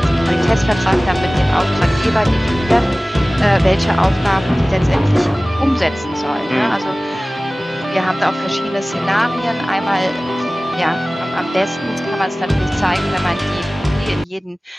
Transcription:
<<
  \new Staff \with { instrumentName = "Lead electric guitar" } { \time 4/4 \key e \minor \tempo 4 = 135 e''8 fis''4. r8 fis''4 e''8~ | e''4 b'8 b'8 e''2~ | e''2. r4 | e''16 d''8. b'8. a'16 a'16 b'8. b'16 a'8. |
g'8. b'8. d''8 e''4. r8 | e''16 d''8. b'8. a'16 a'16 b'8. b'16 d''8. | fis''8. e''8. e''8 g''4. r8 | g''16 fis''8. e''8. d''16 d''8 r4. | }
  \new Staff \with { instrumentName = "Steel-string acoustic guitar" } { \time 4/4 \key e \minor r1 | r1 | r1 | g8 a8 a8 g'8 a8 d'8 b'8 d'8 |
c8 e8 e8 d'8 e8 c'8 g'8 c'8 | e8 b8 e8 d'8 e8 b8 g'8 b8 | e8 b8 e8 d'8 e8 b8 g'8 b8 | r1 | }
  \new Staff \with { instrumentName = "Overdriven electric guitar" } { \clef bass \time 4/4 \key e \minor <e b e'>4 <b, fis b>4 <e, b, e>4 <g, d g>4 | <e, b, e>8 <e, b,>8 <d a d'>8 <e, b,>8 <c g c'>8 r8 <b, fis b>8 <e, b,>8 | <e b e'>4 <b, fis b>4 <e, b, e>4 <g, d g>4 | <g, d g>8 <g, d g>8 <g, d g>8 <g, d g>8 <g, d g>8 <g, d g>8 <g, d g>8 <g, d g>8 |
<c g c'>8 <c g c'>8 <c g c'>8 <c g c'>8 <c g c'>8 <c g c'>8 <c g c'>8 <c g c'>8 | <e, b, e>8 <e, b, e>8 <e, b, e>8 <e, b, e>8 <e, b, e>8 <e, b, e>8 <e, b, e>8 <e, b, e>8 | <e, b, e>8 <e, b, e>8 <e, b, e>8 <e, b, e>8 <e, b, e>8 <e, b, e>8 <e, b, e>8 <e, b, e>8 | <g, d g>8 <g, d g>8 <g, d g>8 <g, d g>8 <g, d g>8 <g, d g>8 <g, d g>8 <g, d g>8 | }
  \new Staff \with { instrumentName = "Fingered electric bass" } { \clef bass \time 4/4 \key e \minor e,4 b,,4 e,,4 g,,4 | e,,8 e,,8 d,8 e,,8 c,8 r8 b,,8 e,,8 | e,4 b,,4 e,,4 g,,4 | r1 |
r1 | r1 | r1 | g,,8 e,,8 g,,8 g,,8 g,,8 g,,8 g,,8 g,,8 | }
  \new DrumStaff \with { instrumentName = "Drums" } \drummode { \time 4/4 <bd cymr>8 cymr16 sn16 <bd cymr>8 cymr8 <bd cymr sn>8 cymr8 <bd cymr>8 cymr8 | <cymc bd>8 cymr8 <bd cymr>8 cymr8 <bd cymr sn>8 cymr8 <bd cymr>8 cymr8 | <bd cymr>8 cymr8 <bd cymr>8 cymr8 tommh16 bd8 bd16 toml8 sn16 tomfh16 | r4 r4 r4 r4 |
r4 r4 r4 r4 | r4 r4 r4 r4 | r4 r4 r4 r4 | <bd cymr>8 cymr8 cymr8 cymr8 cymr8 cymr8 <bd cymr>8 cymr8 | }
>>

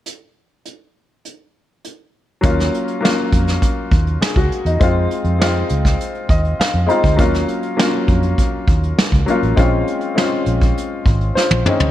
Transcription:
<<
  \new Staff \with { instrumentName = "Grand piano" } { \time 4/4 \key ees \dorian \tempo 4 = 101 << { r1 | r2. aes'16 ges'8 ees'16~ | ees'16 r2 r16 ees''8 f''8 bes''8 | r1 |
r2. <f' c''>4 | } \\ { r1 | <ges bes des' f'>8 r8 <ges bes des' f'>4. r4. | <aes c' ees' f'>8 r8 <aes c' ees' f'>4. r4 <aes c' ees' f'>8 | <ges bes des' f'>8 r8 <ges bes des' f'>4. r4 <ges bes des' f'>8 |
<aes c' des' f'>8 r8 <aes c' des' f'>4. r4 <aes c' des' ees'>8 | } >> }
  \new Staff \with { instrumentName = "Fingered electric bass" } { \clef bass \time 4/4 \key ees \dorian r1 | ees,8 r4 f,8 r8 ees,8 r16 des,16 r16 fes,16 | f,8 r16 f,8. des,8 r8 ees,8 r16 f,16 r16 d,16 | ees,8 r4 f,8 r8 ees,8 r16 des,16 r16 a,,16 |
bes,,8 r4 bes,,8 r8 aes,,8 r16 bes,,16 r16 d,16 | }
  \new DrumStaff \with { instrumentName = "Drums" } \drummode { \time 4/4 hh4 hh4 hh4 hh4 | <hh bd>16 <hh sn>16 hh16 hh16 sn16 hh16 <hh bd>16 <hh sn>16 <hh bd>8 <hh bd>16 hh16 sn16 bd16 hh16 hh16 | <hh bd>8 hh16 hh16 sn8 hh16 <hh bd sn>16 hh16 hh16 <hh bd>16 hh16 sn16 hh16 hh16 <hh bd>16 | <hh bd>16 <hh sn>16 hh16 hh16 sn16 hh16 <hh bd>16 hh16 <hh bd>8 <hh bd>16 hh16 sn16 bd16 hh16 hh16 |
<hh bd>8 hh16 hh16 sn8 hh16 <hh bd>16 hh8 <hh bd>16 hh16 sn16 tommh16 toml16 tomfh16 | }
>>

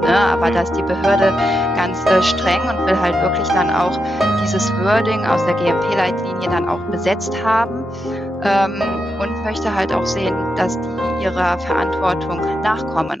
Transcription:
\new Staff \with { instrumentName = "Grand piano" } { \time 3/4 \key ees \major \tempo 4 = 83 << { bes'4. g''16 ees''16 f''4 | ees''4. f''8 g''4 | ees''4. c''8 bes'4 | f'2~ f'8 r8 |
ees''4. c''8 bes'4 | c''4 bes'4 g'4 | } \\ { ees,8 bes8 <ees' g'>8 bes,8 <ees' g'>8 bes8 | ees,8 c'8 <ees' g'>8 ees8 <ees' g'>8 c'8 | aes,8 bes8 <c' aes'>8 ees8 <c' aes'>8 bes8 | f,8 aes8 <c' aes'>8 c8 <c' aes'>8 aes8 |
ees,8 bes8 <ees' g'>8 bes,8 <ees' g'>8 bes8 | ees,8 c'8 <ees' g'>8 ees8 ees'8 c'8 | } >> }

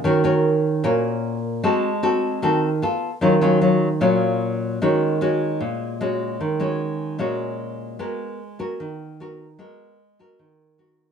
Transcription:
\new Staff \with { instrumentName = "Nylon-string guitar" } { \time 4/4 \key ees \minor \tempo 4 = 151 << { <des' ges' bes'>8 <des' ges' bes'>4. <des' ges' bes'>4. r8 | <c' ges' a'>8 r8 <c' ges' a'>4 <c' ges' a'>8 r8 <ces' f' a'>8 r8 | <ges des' f'>8 <ges des' f'>8 <ges des' f'>8 r8 <ges des' f'>2 | <aes des' ges'>4 <aes des' ges'>2 <aes des' ges'>4~ |
<aes des' ges'>8 <aes des' ges'>4. <aes des' ges'>2 | <ces' ges' bes'>4 r8 <ces' ges' bes'>4. <ces' ges' bes'>8 r8 | <ces' ges' bes'>4 r8 <ces' ges' bes'>4. <ces' ges' bes'>4 | } \\ { ees2 bes,2 | aes2 ees4 r4 | ees2 bes,2 | ees2 bes,2 |
ees2 bes,2 | aes2 ees2 | aes2 ees2 | } >> }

